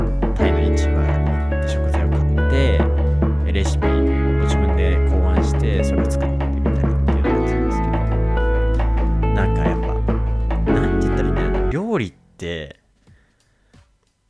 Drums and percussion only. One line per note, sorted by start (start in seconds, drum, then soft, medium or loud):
0.22 snare medium
0.22 darbuka tek medium
0.40 closed hi-hat medium
0.40 darbuka tek medium
0.65 darbuka tek soft
0.83 closed hi-hat medium
1.09 darbuka tek medium
1.26 closed hi-hat medium
1.26 darbuka tek medium
1.51 darbuka tek soft
1.68 closed hi-hat medium
1.94 darbuka tek medium
2.12 closed hi-hat medium
2.12 darbuka tek soft
2.37 darbuka tek soft
2.55 closed hi-hat medium
2.80 snare soft
2.80 darbuka tek medium
2.97 closed hi-hat medium
2.97 darbuka tek medium
3.22 snare soft
3.22 darbuka tek soft
3.39 closed hi-hat medium
3.65 closed hi-hat soft
3.65 darbuka tek medium
3.83 closed hi-hat medium
3.83 darbuka tek medium
4.07 darbuka tek soft
4.26 closed hi-hat medium
4.49 closed hi-hat soft
4.49 darbuka tek medium
4.69 closed hi-hat medium
4.69 darbuka tek medium
4.93 darbuka tek soft
5.11 closed hi-hat medium
5.37 snare soft
5.37 darbuka tek medium
5.54 closed hi-hat medium
5.54 darbuka tek medium
5.79 closed hi-hat soft
5.79 darbuka tek soft
5.97 snare soft
5.97 closed hi-hat medium
6.22 darbuka tek medium
6.40 closed hi-hat medium
6.40 darbuka tek medium
6.65 snare soft
6.65 darbuka tek soft
6.83 snare soft
6.83 closed hi-hat medium
7.08 snare medium
7.08 darbuka tek medium
7.26 closed hi-hat medium
7.26 darbuka tek medium
7.51 darbuka tek soft
7.69 closed hi-hat medium
7.93 darbuka tek medium
8.11 closed hi-hat medium
8.11 darbuka tek medium
8.37 darbuka tek soft
8.54 closed hi-hat medium
8.79 darbuka tek medium
8.97 closed hi-hat medium
8.97 darbuka tek medium
9.22 darbuka tek soft
9.40 closed hi-hat medium
9.65 snare soft
9.65 darbuka tek medium
9.83 closed hi-hat medium
9.83 darbuka tek medium
10.08 snare soft
10.08 darbuka tek soft
10.26 closed hi-hat medium
10.51 closed hi-hat soft
10.51 darbuka tek medium
10.68 closed hi-hat medium
10.68 darbuka tek soft
10.93 darbuka tek soft
11.12 closed hi-hat medium
11.36 closed hi-hat soft
11.36 darbuka tek medium
11.54 closed hi-hat medium
11.54 darbuka tek medium